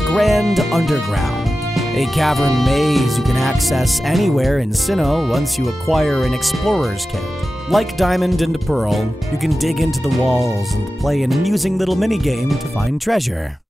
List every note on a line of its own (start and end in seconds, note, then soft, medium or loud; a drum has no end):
0.00 0.29 D#2 loud
0.00 0.43 D#3 medium
0.00 0.43 G3 medium
0.00 0.43 A#3 medium
0.00 0.22 D#4 loud
0.00 0.29 D#4 loud
0.00 0.43 D#4 medium
0.00 0.21 D#5 loud
0.04 0.47 G4 medium
0.26 0.53 A#1 medium
0.26 0.51 F4 medium
0.26 0.88 F4 loud
0.26 0.51 F5 loud
0.26 kick loud
0.26 closed hi-hat medium
0.56 0.83 A#1 loud
0.56 1.03 D#3 medium
0.56 1.03 G3 medium
0.56 1.03 A#3 medium
0.56 0.67 D#4 medium
0.56 1.03 D#4 medium
0.56 0.81 F4 loud
0.56 0.67 G4 medium
0.56 1.03 G4 medium
0.56 0.68 A#4 medium
0.56 0.81 F5 loud
0.56 snare loud
0.56 closed hi-hat medium
0.72 closed hi-hat medium
0.86 1.12 D#3 medium
0.86 1.17 D#4 medium
0.86 1.11 D#4 loud
0.86 1.11 D#5 loud
0.86 closed hi-hat medium
1.03 closed hi-hat medium
1.15 1.55 A#1 medium
1.15 1.63 D3 medium
1.15 1.63 F3 medium
1.15 1.63 A#3 medium
1.15 1.46 D4 medium
1.15 1.63 D4 medium
1.15 1.63 F4 medium
1.15 1.41 G4 medium
1.15 1.41 G5 medium
1.15 kick medium
1.15 closed hi-hat medium
1.44 2.06 F4 loud
1.44 2.03 F4 loud
1.44 2.03 F5 loud
1.44 kick loud
1.44 closed hi-hat medium
1.61 1.99 A1 medium
1.76 2.22 D3 medium
1.76 2.23 F3 medium
1.76 2.22 A#3 medium
1.76 1.86 D4 loud
1.76 2.23 D4 medium
1.76 1.87 F4 medium
1.76 2.23 F4 medium
1.76 1.87 A#4 loud
1.76 snare loud
1.76 closed hi-hat medium
2.05 2.32 F1 medium
2.05 3.24 G4 loud
2.05 open hi-hat medium
2.35 2.61 G1 loud
2.35 2.81 D3 medium
2.35 2.81 G3 medium
2.35 2.82 A#3 medium
2.35 2.82 D4 medium
2.35 2.59 F4 loud
2.35 2.43 F#4 medium
2.35 2.59 F5 loud
2.35 closed hi-hat medium
2.43 2.85 G4 medium
2.66 2.91 D2 medium
2.66 2.90 G4 medium
2.66 2.90 G5 medium
2.66 kick loud
2.66 closed hi-hat medium
2.81 snare soft
2.95 3.21 D2 medium
2.95 3.41 D3 medium
2.95 3.42 G3 medium
2.95 3.42 A#3 medium
2.95 3.05 D4 medium
2.95 3.42 D4 medium
2.95 3.42 F4 medium
2.95 3.05 G4 medium
2.95 3.21 G4 medium
2.95 3.06 A#4 loud
2.95 3.21 G5 medium
2.95 snare loud
2.95 closed hi-hat loud
3.10 snare soft
3.10 closed hi-hat medium
3.24 3.51 G2 loud
3.24 3.82 F4 loud
3.24 3.57 G4 loud
3.24 3.82 F5 loud
3.24 kick loud
3.24 closed hi-hat medium
3.41 closed hi-hat medium
3.55 3.68 F1 loud
3.55 4.01 D3 medium
3.55 4.01 F3 medium
3.55 4.01 A#3 medium
3.55 4.01 D4 medium
3.55 3.62 D#4 medium
3.55 4.44 F4 medium
3.55 kick loud
3.55 closed hi-hat medium
3.63 4.05 F4 medium
3.70 3.83 F2 loud
3.84 3.98 D2 medium
3.84 kick loud
3.84 closed hi-hat medium
4.00 4.12 A1 medium
4.14 4.40 A#1 medium
4.14 4.60 D3 medium
4.14 4.61 F3 medium
4.14 4.60 A#3 medium
4.14 4.25 D4 medium
4.14 4.61 D4 medium
4.14 4.21 E4 medium
4.14 4.25 F4 medium
4.14 4.25 A#4 medium
4.14 snare loud
4.14 closed hi-hat medium
4.22 4.64 F4 medium
4.44 4.57 G1 medium
4.44 kick medium
4.44 closed hi-hat medium
4.74 5.04 F1 loud
4.74 5.20 A3 medium
4.74 5.20 C4 medium
4.74 5.20 D#4 medium
4.74 5.20 F4 medium
4.74 8.90 C5 medium
4.74 8.90 C6 medium
4.74 kick loud
4.74 closed hi-hat medium
4.78 5.10 C4 medium
5.04 5.30 C2 medium
5.04 5.38 D#4 medium
5.04 kick medium
5.04 closed hi-hat medium
5.34 5.60 C2 medium
5.34 5.80 A3 medium
5.34 5.80 C4 medium
5.34 5.80 D#4 medium
5.34 5.44 F4 medium
5.34 5.80 F4 medium
5.34 5.65 F4 medium
5.34 5.44 A4 medium
5.34 5.45 D#5 medium
5.34 snare loud
5.34 closed hi-hat medium
5.49 snare soft
5.49 closed hi-hat soft
5.64 5.89 F2 medium
5.64 5.87 A4 medium
5.64 closed hi-hat medium
5.87 5.97 A4 medium
5.93 6.32 D#2 medium
5.93 6.39 A3 medium
5.93 6.39 C4 medium
5.93 6.39 D#4 medium
5.93 6.39 F4 medium
5.93 6.87 G4 loud
5.93 kick medium
5.93 closed hi-hat medium
6.23 kick medium
6.23 closed hi-hat medium
6.39 6.51 D2 medium
6.53 6.79 C2 loud
6.53 6.99 A3 medium
6.53 6.99 C4 medium
6.53 6.99 D#4 medium
6.53 6.63 F4 medium
6.53 6.99 G4 medium
6.53 6.63 A4 medium
6.53 6.64 D#5 medium
6.53 snare loud
6.53 closed hi-hat medium
6.83 7.09 D#2 medium
6.83 7.15 F4 medium
6.83 closed hi-hat medium
7.13 7.39 F1 loud
7.13 7.59 D#3 medium
7.13 7.59 A3 medium
7.13 7.59 C4 medium
7.13 7.45 D4 medium
7.13 7.59 F4 medium
7.13 closed hi-hat medium
7.43 7.68 C2 medium
7.43 7.75 D#4 medium
7.43 kick medium
7.43 closed hi-hat medium
7.58 snare soft
7.72 8.02 C2 medium
7.72 8.19 A3 medium
7.72 8.19 C4 medium
7.72 8.19 D#4 medium
7.72 7.83 F4 medium
7.72 8.19 F4 medium
7.72 8.33 F4 medium
7.72 7.83 A4 medium
7.72 7.83 D#5 medium
7.72 snare loud
7.72 closed hi-hat medium
7.87 snare soft
7.87 closed hi-hat soft
8.02 8.28 D#2 medium
8.02 kick medium
8.02 closed hi-hat medium
8.17 closed hi-hat medium
8.32 8.70 D2 medium
8.32 8.78 A3 medium
8.32 8.78 C4 medium
8.32 8.79 D#4 medium
8.32 8.79 F4 medium
8.32 kick medium
8.32 closed hi-hat medium
8.61 kick medium
8.61 closed hi-hat medium
8.77 9.15 C2 medium
8.91 9.38 A3 medium
8.91 9.38 C4 medium
8.91 9.38 D#4 medium
8.91 9.02 F4 medium
8.91 9.38 F4 medium
8.91 9.02 A4 medium
8.91 9.02 D#5 medium
8.91 snare loud
8.91 closed hi-hat medium
9.00 9.07 A#3 medium
9.00 9.07 A#4 medium
9.08 9.15 C4 medium
9.08 9.15 C5 medium
9.15 9.22 D4 medium
9.15 9.22 D5 medium
9.21 9.48 A1 medium
9.21 9.30 D#4 medium
9.21 9.30 F4 medium
9.21 9.30 A4 medium
9.21 9.30 D#5 medium
9.21 kick medium
9.21 closed hi-hat medium
9.30 9.37 F4 medium
9.30 9.37 F5 medium
9.37 9.45 G4 medium
9.37 9.45 G5 medium
9.45 9.52 A4 medium
9.45 9.52 A5 medium
9.51 9.77 A#1 loud
9.51 9.98 A#3 medium
9.51 9.98 D4 medium
9.51 9.98 F4 medium
9.51 9.98 G#4 loud
9.51 11.57 A#4 medium
9.51 11.58 A#5 loud
9.51 kick loud
9.51 closed hi-hat medium
9.81 10.07 F2 medium
9.81 kick medium
9.81 closed hi-hat medium
9.97 snare soft
10.11 10.37 F2 medium
10.11 10.57 A#3 medium
10.11 10.58 D4 medium
10.11 10.21 F4 medium
10.11 10.58 F4 medium
10.11 10.18 G4 medium
10.11 10.22 G#4 medium
10.11 10.22 D5 medium
10.11 snare loud
10.11 closed hi-hat medium
10.18 10.61 G#4 medium
10.27 snare soft
10.41 10.67 A#2 loud
10.41 closed hi-hat medium
10.57 closed hi-hat medium
10.70 10.97 G#2 medium
10.70 11.17 A#3 medium
10.70 11.17 D4 medium
10.70 11.17 F4 medium
10.70 11.18 G#4 medium
10.70 kick loud
10.70 closed hi-hat medium
11.00 11.52 G2 medium
11.00 kick medium
11.00 closed hi-hat medium
11.30 11.77 A#3 medium
11.30 11.77 D4 medium
11.30 11.41 F4 medium
11.30 11.77 F4 medium
11.30 11.77 G#4 medium
11.30 11.41 G#4 medium
11.30 11.42 D5 medium
11.30 snare loud
11.30 closed hi-hat medium
11.60 11.86 D2 medium
11.60 closed hi-hat medium
11.90 12.16 D#2 loud
11.90 12.37 A#3 medium
11.90 12.37 D4 medium
11.90 12.37 D#4 medium
11.90 12.37 G4 loud
11.90 12.87 D5 medium
11.90 12.87 D6 loud
11.90 closed hi-hat medium
12.20 12.46 A#1 medium
12.20 kick medium
12.20 closed hi-hat medium
12.36 snare soft
12.50 12.76 A#1 loud
12.50 12.87 A#3 medium
12.50 12.87 D4 medium
12.50 12.60 D#4 medium
12.50 12.87 D#4 medium
12.50 12.87 G4 medium
12.50 12.61 G4 medium
12.50 12.61 D5 loud
12.50 snare loud
12.50 closed hi-hat medium
12.64 snare soft
12.64 closed hi-hat medium
12.80 12.87 D#3 medium
12.80 kick medium
12.80 closed hi-hat medium